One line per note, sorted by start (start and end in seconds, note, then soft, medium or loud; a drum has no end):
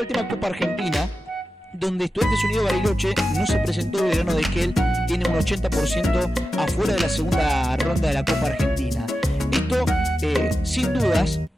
0.00 0.10 F#3 medium
0.00 0.10 A#3 medium
0.00 0.10 D#4 medium
0.00 0.11 A#4 loud
0.14 0.38 F#3 medium
0.14 0.38 A#3 medium
0.14 0.38 D#4 medium
0.14 0.24 E4 medium
0.14 0.24 G#4 medium
0.14 0.38 A#4 medium
0.14 0.28 F#5 medium
0.14 cross-stick loud
0.14 high conga medium
0.30 0.41 D#4 medium
0.30 0.40 F#4 medium
0.30 low conga medium
0.61 0.86 F#3 medium
0.61 0.86 A#3 medium
0.61 0.86 D#4 medium
0.61 0.72 F#4 medium
0.61 0.72 A#4 medium
0.61 0.86 A#4 medium
0.61 0.76 D#5 medium
0.61 cross-stick medium
0.61 high conga medium
0.79 0.88 E4 medium
0.79 0.88 G#4 medium
0.79 0.92 F#5 medium
0.94 kick loud
0.94 snare medium
1.26 1.40 F#5 medium
2.21 3.13 G#1 loud
2.21 2.66 F#3 loud
2.21 2.66 B3 medium
2.21 2.66 D#4 medium
2.21 2.66 G#4 loud
2.21 2.49 B5 loud
2.21 kick loud
2.21 shaker medium
2.39 shaker medium
2.53 shaker soft
2.69 2.93 F#3 medium
2.69 2.93 B3 medium
2.69 2.94 D#4 medium
2.69 2.94 G#4 medium
2.69 2.83 G#5 medium
2.69 cross-stick loud
2.69 high conga medium
2.69 shaker soft
2.85 kick loud
2.85 low conga medium
2.85 shaker medium
3.01 shaker medium
3.17 3.44 F#1 medium
3.17 3.41 F#3 medium
3.17 3.41 B3 medium
3.17 3.41 D#4 medium
3.17 3.42 G#4 medium
3.17 3.32 G#5 medium
3.17 cross-stick medium
3.17 clap loud
3.17 open hi-hat medium
3.17 high conga medium
3.34 3.47 F#5 medium
3.34 shaker medium
3.49 3.89 G#1 loud
3.49 3.73 F#3 medium
3.49 3.73 B3 medium
3.49 3.73 D#4 medium
3.49 3.73 G#4 loud
3.49 3.63 D#5 medium
3.49 kick loud
3.49 shaker medium
3.66 shaker medium
3.81 high conga medium
3.81 shaker medium
3.97 4.21 F#3 medium
3.97 4.21 B3 medium
3.97 4.21 D#4 medium
3.97 4.21 G#4 medium
3.97 4.11 D#5 medium
3.97 shaker medium
4.12 4.39 G#1 loud
4.12 kick medium
4.12 cross-stick medium
4.12 shaker medium
4.29 4.53 F#3 medium
4.29 4.53 B3 medium
4.29 4.53 D#4 medium
4.29 4.53 G#4 medium
4.29 high conga medium
4.29 shaker medium
4.44 4.71 F#1 loud
4.44 clap medium
4.44 low conga medium
4.61 high conga medium
4.61 shaker medium
4.76 5.74 A#1 loud
4.76 5.21 F#3 medium
4.76 5.21 C#4 medium
4.76 5.21 E4 medium
4.76 5.21 A#4 loud
4.76 5.04 F#5 loud
4.76 kick loud
4.76 shaker medium
4.94 shaker medium
5.08 shaker soft
5.24 5.49 F#3 medium
5.24 5.49 C#4 medium
5.24 5.49 E4 medium
5.24 5.49 A#4 medium
5.24 5.39 D#5 medium
5.24 cross-stick loud
5.24 high conga medium
5.24 shaker soft
5.40 kick loud
5.40 low conga medium
5.40 shaker medium
5.56 shaker medium
5.72 5.99 G#1 loud
5.72 5.96 F#3 medium
5.72 5.97 C#4 medium
5.72 5.97 E4 medium
5.72 5.97 A#4 medium
5.72 5.87 C#5 medium
5.72 open hi-hat medium
5.72 high conga medium
5.89 6.03 D#5 medium
5.89 shaker medium
6.04 6.44 A#1 loud
6.04 6.28 F#3 loud
6.04 6.29 C#4 medium
6.04 6.29 E4 medium
6.04 6.29 A#4 loud
6.04 6.19 E5 medium
6.04 kick loud
6.04 shaker medium
6.21 shaker medium
6.36 cross-stick loud
6.36 high conga medium
6.36 shaker medium
6.53 6.76 F#3 medium
6.53 6.76 C#4 medium
6.53 6.76 E4 medium
6.53 6.77 A#4 medium
6.53 6.66 C#5 medium
6.53 shaker medium
6.68 6.94 A#1 loud
6.68 kick medium
6.68 cross-stick medium
6.68 shaker medium
6.85 7.08 F#3 medium
6.85 7.08 C#4 medium
6.85 7.08 E4 medium
6.85 7.09 A#4 medium
6.85 high conga medium
6.85 shaker medium
6.99 7.34 G#1 medium
6.99 7.15 C#5 medium
6.99 clap loud
6.99 low conga medium
7.16 high conga medium
7.16 shaker medium
7.32 8.24 C#2 loud
7.32 7.76 G#3 loud
7.32 7.77 C#4 medium
7.32 7.77 E4 medium
7.32 7.77 C#5 loud
7.32 7.60 F#5 loud
7.32 kick loud
7.32 shaker medium
7.50 shaker medium
7.64 shaker soft
7.80 8.04 G#3 medium
7.80 8.04 C#4 medium
7.80 8.04 E4 medium
7.80 8.04 C#5 medium
7.80 7.94 E5 medium
7.80 cross-stick loud
7.80 high conga medium
7.80 shaker soft
7.96 kick loud
7.96 low conga medium
7.96 shaker medium
8.12 shaker medium
8.27 8.54 B1 medium
8.27 8.52 G#3 medium
8.27 8.52 C#4 medium
8.27 8.52 E4 medium
8.27 8.52 C#5 medium
8.27 8.42 E5 medium
8.27 cross-stick medium
8.27 clap loud
8.27 open hi-hat medium
8.27 high conga medium
8.45 8.58 D#5 medium
8.45 shaker medium
8.59 9.00 C#2 loud
8.59 8.84 G#3 medium
8.59 8.84 C#4 medium
8.59 8.84 E4 medium
8.59 8.84 C#5 loud
8.59 8.74 C#5 loud
8.59 kick loud
8.59 shaker medium
8.77 shaker medium
8.91 high conga medium
8.91 shaker medium
9.08 9.32 G#3 medium
9.08 9.32 C#4 medium
9.08 9.32 E4 medium
9.08 9.32 C#5 medium
9.08 9.22 C#5 medium
9.08 shaker medium
9.23 9.57 C#2 loud
9.23 kick loud
9.23 cross-stick loud
9.23 shaker medium
9.40 9.64 G#3 medium
9.40 9.64 C#4 medium
9.40 9.64 E4 medium
9.40 9.64 C#5 medium
9.40 high conga medium
9.40 shaker medium
9.54 10.85 D#2 loud
9.54 9.85 F#3 loud
9.54 9.85 A#3 medium
9.54 9.85 D#4 medium
9.54 9.85 A#4 loud
9.54 clap loud
9.54 low conga medium
9.72 high conga medium
9.72 shaker medium
9.87 10.32 F#3 medium
9.87 10.32 A#3 medium
9.87 10.32 D#4 medium
9.87 10.32 A#4 loud
9.87 10.15 F#5 loud
9.87 kick loud
9.87 low conga medium
9.87 shaker medium
10.05 shaker medium
10.19 shaker soft
10.35 10.59 F#3 medium
10.35 10.59 A#3 medium
10.35 10.60 D#4 medium
10.35 10.60 A#4 medium
10.35 10.49 D#5 medium
10.35 cross-stick loud
10.35 high conga medium
10.35 shaker soft
10.51 kick loud
10.51 low conga medium
10.51 shaker medium
10.67 shaker medium
10.83 11.09 C#2 medium
10.83 11.07 F#3 medium
10.83 11.07 A#3 medium
10.83 11.07 D#4 medium
10.83 11.08 A#4 medium
10.83 10.98 C#5 medium
10.83 high conga medium
10.83 shaker soft
11.00 11.13 D#5 medium
11.00 mid tom medium
11.00 shaker medium
11.15 11.48 D#2 loud
11.15 11.39 F#3 medium
11.15 11.39 A#3 medium
11.15 11.39 D#4 medium
11.15 11.39 A#4 loud
11.15 kick loud
11.15 shaker medium
11.32 shaker medium